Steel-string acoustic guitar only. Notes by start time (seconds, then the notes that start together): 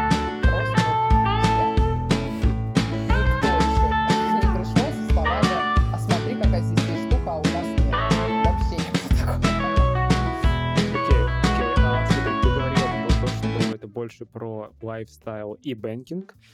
0.10 D3 A3 D4 F#4
0.27 D4 F#4
0.43 F#2
0.77 B2
1.10 A2
1.43 E3 A3 C#4 E4
1.60 C#4 E4
1.77 E2
2.09 E3 A3 C#4 E4
2.25 C#4 E4
2.42 A2
2.75 E3 A3 C#4 E4
2.92 C#4 E4
3.09 E2
3.42 E3 A3 C#4 E4
3.58 C#4 E4
3.75 D3
4.08 D3 A3 D4 F#4
4.26 D4 F#4
4.42 A2
4.76 D3 A3 D4 F#4
4.91 D4 F#4
5.08 D3
5.42 D3 A3 D4 F#4
5.59 D4 F#4
5.76 A2
6.09 D3 A3 D4 F#4
6.26 D4 F#4
6.43 A2
6.77 E3 A3 C#4 E4
6.94 C#4 E4
7.12 E2
7.44 E3 A3 C#4 E4
7.62 C#4 E4
7.78 A2
8.10 E3 A3 C#4 E4
8.28 C#4 E4
8.45 G#2
8.78 F#2
9.11 E2
9.42 E3 G#3 B3 E4
9.76 B2
10.10 E3 G#3 B3 E4
10.26 B3 E4
10.43 E2
10.75 E3 G#3 B3 E4
10.92 B3 E4
11.11 B2
11.43 E3 G#3 B3 E4
11.58 B3 E4
11.76 A2
12.09 E3 A3 C#4 E4
12.26 C#4 E4
12.42 E2
12.75 E3 A3 C#4 E4
12.91 C#4 E4
13.09 A2
13.42 E3 A3 C#4 E4
13.59 C#4 E4